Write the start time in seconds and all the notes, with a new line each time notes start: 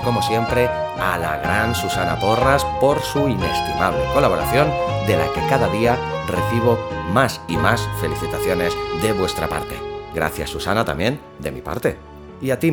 0.00 A#1 A#4 C#5 F5 G#5
0.26 C#5 F5 G#5
0.39 F5
0.48 D#2 A#4 D#5 F5 G5
0.96 A#1 A#4 D#5 F5 G5
1.22 D#5 F5 G5
1.44 F2 G#4 C5 F5 G5
1.92 A#1 G#4 C5 F5 G5
2.17 G5
2.40 D#2 G#4 C5 D#5 G#5
2.90 G1 G4 A#4 D#5 G5
3.15 F1 D#5
3.40 F2 F4 G#4 C5 F5 G#5
3.78 F5
3.91 C2 F4 G#4 C5 F5
4.15 G#4 C5 F5
4.39 C#2 F4 G#4 C#5 F5
4.65 C5
4.87 G#1 F4 G#4 C#5 F5
5.12 G#4 C#5 F5
5.17 G#4
5.36 D#2 G#4 A#4 D#5 G#5
5.41 A#4
5.63 C5
5.84 D#2 G4 A#4 D#5 G5
6.12 C#5
6.35 G#1 D#4 G#4 C5 D#5
6.90 D#2 D#4 G#4 C5 D#5
7.49 G#1 D#4 G#4
7.56 C5 D#5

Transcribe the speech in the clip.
como siempre a la gran Susana Porras por su inestimable colaboración, de la que cada día recibo más y más felicitaciones de vuestra parte. Gracias Susana también de mi parte. Y a ti,